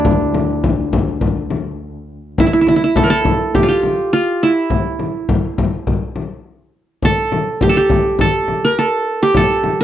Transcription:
Already playing: double bass D2, qanun D4 E4 G4
0.05 frame drum
0.34 frame drum
0.64 frame drum
0.93 frame drum
1.21 frame drum
1.50 frame drum
2.38 qanun E4, frame drum
2.47 qanun E4
2.53 qanun E4
2.61 qanun E4
2.67 qanun E4, frame drum
2.76 qanun E4
2.84 qanun E4
2.96 qanun A4, frame drum
3.04 qanun A#4
3.10 qanun A4
3.25 frame drum
3.55 qanun G4, frame drum
3.63 qanun F4
3.68 qanun G4
3.83 frame drum
4.13 qanun F4
4.43 qanun E4
4.70 frame drum
4.99 frame drum
5.29 frame drum
5.58 frame drum
5.87 frame drum
6.16 frame drum
7.02 qanun A4, frame drum
7.32 frame drum
7.61 qanun G4, frame drum
7.69 qanun A4
7.77 qanun G4
7.90 frame drum
8.19 qanun A4, frame drum
8.48 frame drum
8.65 qanun A#4
8.79 qanun A4
9.23 qanun G4
9.34 qanun A4, frame drum
9.64 frame drum

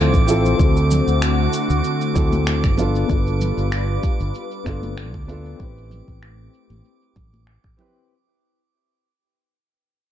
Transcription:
Already playing: fretless electric bass D2, analog synth pad D3 F3 A3 C4, grand piano C4 E4 F4 A4, synth texture D6
0.14 fretless electric bass A1, kick, cabasa
0.26 grand piano C4 E4 F4 A4, cabasa
0.46 cabasa
0.56 fretless electric bass D2, grand piano C4 E4, kick
0.60 analog synth pad D3 A3 F#4, grand piano F#4 A4, cabasa
0.77 cabasa
0.91 low conga, cabasa
1.08 fretless electric bass D2, cabasa
1.22 finger snap, cabasa
1.53 cabasa
1.70 fretless electric bass D2, cabasa
1.84 cabasa
2.01 cabasa
2.14 fretless electric bass D2, grand piano C4 E4 F#4 A4, kick, low conga, cabasa
2.32 high conga, cabasa
2.47 finger snap, cabasa
2.64 fretless electric bass G1, finger snap, kick, cabasa
2.77 analog synth pad G3 D4 F4 B4, grand piano B3 D4 F4 A4, low conga, cabasa
2.96 cabasa
3.07 fretless electric bass G1, grand piano B3 D4, kick, cabasa
3.11 grand piano F4 A4
3.27 cabasa
3.41 low conga, cabasa
3.57 fretless electric bass G1, cabasa
3.72 finger snap, cabasa
4.03 kick, cabasa
4.20 fretless electric bass G1, cabasa
4.35 cabasa
4.51 cabasa
4.64 fretless electric bass G1, grand piano B3 D4 F4 A4, finger snap, kick, cabasa
4.83 high conga, cabasa
4.97 finger snap, cabasa
5.14 fretless electric bass D2, kick, cabasa
5.27 grand piano B3 D4 F4 A4, cabasa
5.46 cabasa
5.56 fretless electric bass A1, grand piano C4 E4, kick
5.60 analog synth pad A3 C4 G4, grand piano G4 B4, cabasa
5.77 cabasa
5.91 low conga, cabasa
6.08 fretless electric bass A1, kick, cabasa
6.23 finger snap, cabasa
6.54 cabasa
6.70 fretless electric bass A1, high conga, cabasa
6.85 cabasa
7.02 cabasa
7.16 fretless electric bass A1, kick, low conga, cabasa
7.33 high conga, cabasa
7.47 finger snap
7.64 fretless electric bass A1, finger snap, kick
7.77 grand piano C4 E4 G4 B4, low conga, cabasa

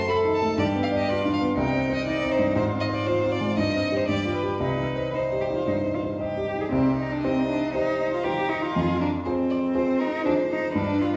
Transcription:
Already playing: grand piano F#2 A3 C5, cello F#4
0.09 grand piano A4, cello A4, violin B5
0.25 grand piano D#4
0.35 violin A5
0.42 grand piano A3
0.58 grand piano G2, cello G4, violin D5
0.75 grand piano B3
0.83 violin F5
0.92 grand piano D5
0.97 violin D#5
1.09 cello F4, grand piano B4, violin D5
1.25 grand piano D4
1.33 violin F5
1.41 grand piano B3
1.57 grand piano C2, cello D#4, violin G5
1.73 grand piano C4
1.90 grand piano C5
1.95 violin D#5
2.07 grand piano D#4, violin D5
2.23 grand piano C4
2.32 violin C5
2.39 grand piano G2
2.56 grand piano G#2, cello F4, violin C5
2.73 grand piano C4
2.80 violin D#5
2.90 grand piano C5
2.95 violin D5
3.07 grand piano F4, violin C5
3.24 grand piano C4
3.32 violin D5
3.41 grand piano G#3
3.58 grand piano G2, cello D#4, violin D#5
3.75 grand piano C4
3.92 grand piano G4 C5
3.97 violin C5
4.08 grand piano G2, cello G4, violin D5
4.25 grand piano F4
4.35 violin B4
4.43 grand piano G4 B4
4.60 grand piano C2, cello D#4, violin B4
4.78 grand piano D#4
4.96 grand piano C5
5.13 cello D#4, violin C5, grand piano D#5
5.32 grand piano G4
5.40 cello G4
5.50 grand piano D#4
5.55 cello F4
5.67 grand piano G2, cello D#4
5.85 grand piano D#4
5.94 cello F4
6.03 grand piano C5
6.20 cello G4, grand piano D#5
6.37 grand piano G4
6.55 grand piano D#4
6.61 cello G#4
6.71 grand piano C2, cello C4, violin G4
6.97 cello D#4
7.12 cello D4
7.22 cello C4, grand piano D#4 G4 C5, violin D#5
7.49 cello D4
7.73 grand piano D#4 G4 C5, cello D#4, violin C5
8.13 cello F4
8.24 grand piano D#4 G4 C5, cello G4, violin A#4
8.49 cello D#4
8.62 cello F4
8.75 grand piano F2, violin G#4
9.00 cello D4, violin A#4
9.25 cello C4, grand piano F4 G#4 C5, violin C5
9.50 violin D5
9.75 grand piano F4 G#4 C5, violin C5
9.99 cello D#4, violin A#4
10.24 cello D4, grand piano F4 G#4 C5, violin C5
10.51 cello D#4
10.74 grand piano G2, cello D4, violin B4
11.01 cello F4

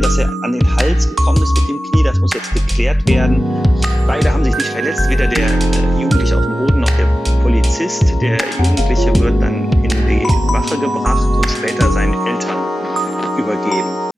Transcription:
Already playing: sub bass F#1, fm electric piano F#3 C#4 D#4 G#4 A#4
0.03 synth bell D#6, closed hi-hat
0.61 sub bass A#1, kick
0.79 finger snap, closed hi-hat
1.17 sub bass C#2, synth bell C#6, closed hi-hat
1.36 kick, closed hi-hat
1.56 closed hi-hat
1.94 sub bass B1, kick
2.13 sub bass F#2
2.31 finger snap, closed hi-hat
2.44 closed hi-hat
2.51 sub bass F#1
2.57 closed hi-hat
2.69 sub bass F#1, closed hi-hat
3.06 sub bass G#1, fm electric piano G#2 D#3 F#3 B3, harmonium G#3 B3 F#4, kick, closed hi-hat
3.10 fm electric piano C#4 A#4
3.65 sub bass B1, kick
3.82 synth bell D#6, finger snap, closed hi-hat
4.21 sub bass G#1, kick, closed hi-hat
4.53 synth bell G6
4.60 synth bell G#6, closed hi-hat
4.98 sub bass F#1, synth bell G6
5.35 sub bass F1, fm electric piano F3 C4 D#4 G4 G#4, harmonium F3 C4 D#4 A4, finger snap, closed hi-hat
5.44 fm electric piano A4
5.48 closed hi-hat
5.61 closed hi-hat
5.73 closed hi-hat
6.10 sub bass A#1, fm electric piano A#2 G#3 C#4 F4, harmonium G#3 A#3 C#4, synth bell F6, kick, closed hi-hat
6.15 fm electric piano A#4
6.68 sub bass C#2, kick
6.86 finger snap, closed hi-hat
7.25 sub bass B1, closed hi-hat
7.64 closed hi-hat
8.01 sub bass A#1, fm electric piano A#5, kick
8.21 sub bass A#2
8.39 fm electric piano G#5, finger snap, closed hi-hat
8.52 closed hi-hat
8.58 sub bass F2, fm electric piano F#5 G#5
8.64 closed hi-hat
8.77 sub bass F#1, fm electric piano G#4 F5, closed hi-hat
8.97 fm electric piano F4 C#5
9.14 sub bass G#1, fm electric piano G#2 G#3 B3 C#4, harmonium B2 F#4, kick, closed hi-hat
9.18 fm electric piano A#3 F#4
9.72 sub bass B1, kick
9.90 finger snap, closed hi-hat
10.25 synth bell B5
10.29 sub bass G#1, synth bell A#5, kick, closed hi-hat
10.49 synth bell B5
10.68 closed hi-hat
11.05 sub bass F#1, synth bell C#6
11.43 finger snap, closed hi-hat
11.55 closed hi-hat
11.68 closed hi-hat
11.79 sub bass F#1, fm electric piano F#3 C#4 D#4 G#4, harmonium F#3 D#4 G#4 A#4, synth bell C#6, kick, closed hi-hat
11.84 fm electric piano A#4
12.96 synth bell D#6
13.72 synth bell A#5

